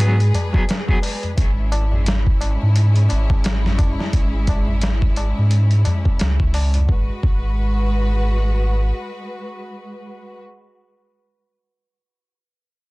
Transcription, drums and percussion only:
0.00 closed hi-hat
0.20 closed hi-hat
0.33 closed hi-hat, tabla na, tabla ge
0.54 kick, tabla na
0.68 snare, closed hi-hat, tabla na
0.89 kick
1.02 open hi-hat, tabla na
1.23 closed hi-hat, tabla na, tabla ge
1.37 kick, closed hi-hat, tabla na
1.72 closed hi-hat, tabla na
1.92 tabla na, tabla ge
2.06 snare, closed hi-hat, tabla na
2.27 kick
2.41 closed hi-hat, tabla na
2.62 tabla na
2.75 closed hi-hat, tabla na
2.96 closed hi-hat
3.09 closed hi-hat, tabla na
3.30 kick, tabla na
3.44 snare, closed hi-hat, tabla na
3.64 snare, tabla ge
3.78 kick, closed hi-hat, tabla na, tabla ge
3.99 snare, tabla na
4.13 kick, closed hi-hat, tabla na
4.47 kick, closed hi-hat, tabla na
4.67 tabla na, tabla ge
4.81 snare, closed hi-hat, tabla na
5.02 kick
5.16 closed hi-hat, tabla na
5.38 tabla na
5.51 closed hi-hat, tabla na
5.71 closed hi-hat
5.85 closed hi-hat, tabla na, tabla ge
6.05 kick, tabla na
6.19 snare, closed hi-hat, tabla na
6.40 kick
6.54 open hi-hat, tabla na
6.74 closed hi-hat, tabla na, tabla ge
6.89 kick
7.23 kick

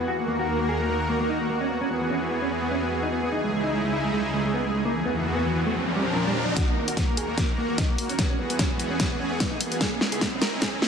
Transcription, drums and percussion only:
6.57 kick, snare, closed hi-hat
6.88 closed hi-hat
6.97 kick, snare, closed hi-hat
7.17 closed hi-hat
7.38 kick, snare, closed hi-hat
7.78 kick, snare, closed hi-hat
7.98 open hi-hat
8.09 closed hi-hat
8.19 kick, snare, closed hi-hat
8.50 closed hi-hat
8.59 kick, snare, closed hi-hat
8.79 closed hi-hat
9.00 kick, snare, closed hi-hat
9.40 kick, snare, closed hi-hat
9.61 open hi-hat
9.72 closed hi-hat
9.81 kick, snare, closed hi-hat
10.01 snare
10.12 closed hi-hat
10.21 kick, snare, closed hi-hat
10.42 snare, closed hi-hat
10.62 kick, snare, closed hi-hat
10.82 snare

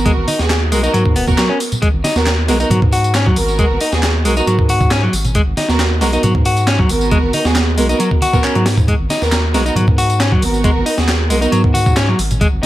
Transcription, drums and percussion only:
0.06 kick, closed hi-hat, tambourine
0.28 open hi-hat, tambourine, high conga
0.39 snare, tambourine
0.50 snare, clap, closed hi-hat, tambourine
0.72 closed hi-hat, open hi-hat, tambourine
0.83 closed hi-hat, tambourine
0.94 closed hi-hat, tambourine
1.06 kick
1.16 closed hi-hat, open hi-hat, tambourine, high conga
1.28 kick, tambourine, low conga
1.38 snare, clap, closed hi-hat, tambourine
1.60 closed hi-hat, open hi-hat, tambourine
1.72 closed hi-hat, tambourine, low conga
1.82 kick, closed hi-hat, tambourine
2.04 snare, closed hi-hat, open hi-hat, tambourine, high conga
2.16 snare, tambourine
2.26 snare, clap, closed hi-hat, tambourine
2.48 snare, closed hi-hat, open hi-hat, tambourine
2.60 closed hi-hat, tambourine
2.70 closed hi-hat, tambourine, high conga, low conga
2.82 kick, low conga
2.92 closed hi-hat, open hi-hat, tambourine
3.04 closed hi-hat, tambourine
3.15 snare, clap, closed hi-hat, tambourine
3.26 kick
3.36 closed hi-hat, open hi-hat, tambourine
3.48 tambourine
3.59 kick, closed hi-hat, tambourine
3.81 open hi-hat, tambourine
3.92 snare, tambourine
4.03 snare, clap, closed hi-hat, tambourine
4.25 closed hi-hat, open hi-hat, tambourine
4.37 closed hi-hat, tambourine
4.47 closed hi-hat, tambourine
4.59 kick
4.69 closed hi-hat, open hi-hat, tambourine, high conga
4.80 kick, tambourine, low conga
4.91 snare, clap, closed hi-hat, tambourine
5.13 closed hi-hat, open hi-hat, tambourine
5.25 closed hi-hat, tambourine, low conga
5.35 kick, closed hi-hat, tambourine
5.57 snare, closed hi-hat, open hi-hat, tambourine, high conga
5.69 snare, tambourine
5.79 snare, clap, closed hi-hat, tambourine
6.01 snare, closed hi-hat, open hi-hat, tambourine
6.13 closed hi-hat, tambourine
6.23 closed hi-hat, tambourine, high conga, low conga
6.35 kick, low conga
6.45 closed hi-hat, open hi-hat, tambourine
6.57 closed hi-hat, tambourine
6.67 snare, clap, closed hi-hat, tambourine
6.79 kick
6.89 closed hi-hat, open hi-hat, tambourine
7.01 tambourine
7.11 kick, closed hi-hat, tambourine
7.33 open hi-hat, tambourine, high conga
7.45 snare, tambourine
7.56 snare, clap, closed hi-hat, tambourine
7.78 closed hi-hat, open hi-hat, tambourine
7.89 closed hi-hat, tambourine
8.00 closed hi-hat, tambourine
8.11 kick
8.22 closed hi-hat, open hi-hat, tambourine, high conga
8.33 kick, tambourine, low conga
8.44 clap, closed hi-hat, tambourine
8.55 closed hi-hat
8.66 snare, closed hi-hat, open hi-hat, tambourine
8.77 kick, tambourine, low conga
8.88 kick, closed hi-hat, tambourine
9.09 snare, closed hi-hat, open hi-hat, tambourine, high conga
9.22 snare, tambourine
9.32 snare, clap, closed hi-hat, tambourine
9.54 snare, closed hi-hat, open hi-hat, tambourine
9.66 closed hi-hat, tambourine
9.76 closed hi-hat, tambourine, high conga, low conga
9.87 kick, low conga
9.98 closed hi-hat, open hi-hat, tambourine
10.10 closed hi-hat, tambourine
10.20 snare, clap, closed hi-hat, tambourine
10.32 kick
10.42 closed hi-hat, open hi-hat, tambourine
10.54 tambourine
10.64 kick, closed hi-hat, tambourine
10.86 open hi-hat, tambourine
10.98 snare, tambourine
11.08 snare, clap, closed hi-hat, tambourine
11.30 closed hi-hat, open hi-hat, tambourine
11.42 closed hi-hat, tambourine
11.52 closed hi-hat, tambourine
11.64 kick
11.75 closed hi-hat, open hi-hat, tambourine, high conga
11.86 kick, tambourine, low conga
11.97 snare, clap, closed hi-hat, tambourine
12.19 closed hi-hat, open hi-hat, tambourine
12.31 closed hi-hat, tambourine, low conga
12.41 kick, closed hi-hat, tambourine

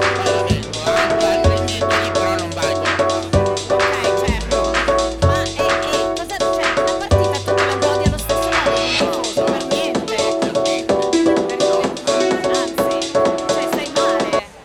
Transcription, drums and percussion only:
0.02 clap, closed hi-hat
0.15 closed hi-hat
0.26 open hi-hat
0.39 closed hi-hat
0.50 closed hi-hat
0.63 closed hi-hat
0.73 open hi-hat
0.86 open hi-hat
0.97 clap, closed hi-hat
1.10 closed hi-hat
1.21 open hi-hat
1.34 closed hi-hat
1.44 closed hi-hat
1.57 closed hi-hat
1.68 open hi-hat
1.81 closed hi-hat
1.91 clap, closed hi-hat
2.05 closed hi-hat
2.15 open hi-hat
2.39 closed hi-hat
2.52 closed hi-hat
2.62 open hi-hat
2.75 closed hi-hat
2.86 clap, closed hi-hat
2.99 closed hi-hat
3.10 open hi-hat
3.23 closed hi-hat
3.33 closed hi-hat
3.46 closed hi-hat
3.57 open hi-hat
3.70 closed hi-hat
3.80 clap, closed hi-hat
3.93 closed hi-hat
4.04 open hi-hat
4.17 closed hi-hat
4.28 closed hi-hat
4.41 closed hi-hat
4.51 open hi-hat
4.64 open hi-hat
4.75 clap, closed hi-hat
4.88 closed hi-hat
4.99 open hi-hat
5.12 closed hi-hat
5.22 closed hi-hat
5.35 closed hi-hat
5.46 open hi-hat
5.59 closed hi-hat
5.69 clap, closed hi-hat
5.83 closed hi-hat
5.93 open hi-hat
6.17 closed hi-hat
6.30 closed hi-hat
6.40 open hi-hat
6.53 closed hi-hat
6.64 clap, closed hi-hat
6.77 closed hi-hat
6.88 open hi-hat
7.01 closed hi-hat
7.11 closed hi-hat
7.24 closed hi-hat
7.35 open hi-hat
7.48 closed hi-hat
7.58 clap, closed hi-hat
7.71 closed hi-hat
7.82 open hi-hat
7.95 closed hi-hat
8.06 closed hi-hat
8.19 closed hi-hat
8.29 open hi-hat
8.42 open hi-hat
8.53 clap, closed hi-hat
8.66 closed hi-hat
8.77 open hi-hat
8.90 closed hi-hat
9.00 kick, closed hi-hat
9.13 closed hi-hat
9.24 open hi-hat
9.37 closed hi-hat
9.47 kick, closed hi-hat
9.60 closed hi-hat
9.71 kick, open hi-hat
9.84 closed hi-hat
9.95 kick, closed hi-hat
10.08 closed hi-hat
10.18 open hi-hat
10.31 closed hi-hat
10.42 kick, closed hi-hat
10.55 closed hi-hat
10.65 open hi-hat
10.79 closed hi-hat
10.89 kick, closed hi-hat
11.02 closed hi-hat
11.13 open hi-hat
11.26 closed hi-hat
11.36 kick, closed hi-hat
11.49 closed hi-hat
11.60 open hi-hat
11.73 closed hi-hat
11.84 kick, closed hi-hat
11.97 closed hi-hat
12.07 open hi-hat
12.20 open hi-hat
12.31 kick, closed hi-hat
12.44 closed hi-hat
12.54 open hi-hat
12.68 closed hi-hat
12.78 kick, closed hi-hat
12.91 closed hi-hat
13.02 open hi-hat
13.15 closed hi-hat
13.25 kick, closed hi-hat
13.38 closed hi-hat
13.49 kick, open hi-hat
13.62 closed hi-hat
13.73 kick, closed hi-hat
13.86 closed hi-hat
13.96 open hi-hat
14.09 closed hi-hat
14.20 kick, closed hi-hat
14.33 closed hi-hat

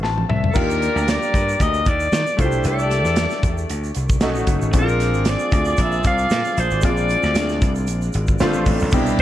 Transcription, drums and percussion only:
0.04 snare
0.18 high tom
0.30 mid tom
0.44 floor tom
0.54 kick, crash, shaker
0.70 shaker
0.82 closed hi-hat, shaker
0.97 shaker
1.08 snare, closed hi-hat, shaker
1.23 shaker
1.34 kick, closed hi-hat, shaker
1.49 shaker
1.60 kick, closed hi-hat, shaker
1.74 shaker
1.86 kick, closed hi-hat, shaker
2.00 shaker
2.12 snare, closed hi-hat, shaker
2.27 shaker
2.39 kick, closed hi-hat, shaker
2.52 shaker
2.64 closed hi-hat, shaker
2.79 shaker
2.91 snare, closed hi-hat, shaker
3.05 snare, shaker
3.16 snare, closed hi-hat, shaker
3.31 snare, shaker
3.43 kick, closed hi-hat, shaker
3.58 shaker
3.69 closed hi-hat, shaker
3.84 shaker
3.95 closed hi-hat, shaker
4.09 kick, shaker
4.21 snare, closed hi-hat, shaker
4.35 shaker
4.47 kick, closed hi-hat, shaker
4.62 shaker
4.73 kick, closed hi-hat, shaker
4.89 shaker
5.00 snare, closed hi-hat, shaker
5.14 shaker
5.25 snare, closed hi-hat, shaker
5.39 shaker
5.52 kick, closed hi-hat, shaker
5.65 shaker
5.77 kick, closed hi-hat, shaker
5.92 shaker
6.04 kick, closed hi-hat, shaker
6.18 shaker
6.30 snare, closed hi-hat, shaker
6.45 shaker
6.57 closed hi-hat, shaker
6.71 shaker
6.81 kick, closed hi-hat, shaker
6.97 shaker
7.09 closed hi-hat, shaker
7.23 snare, shaker
7.35 snare, closed hi-hat, shaker
7.49 snare, shaker
7.62 kick, closed hi-hat, shaker
7.75 shaker
7.87 closed hi-hat, shaker
8.02 shaker
8.13 closed hi-hat, shaker
8.27 kick, shaker
8.39 snare, closed hi-hat, shaker
8.53 shaker
8.66 kick, open hi-hat, shaker
8.80 shaker
8.91 kick, crash, shaker
9.06 shaker
9.19 kick

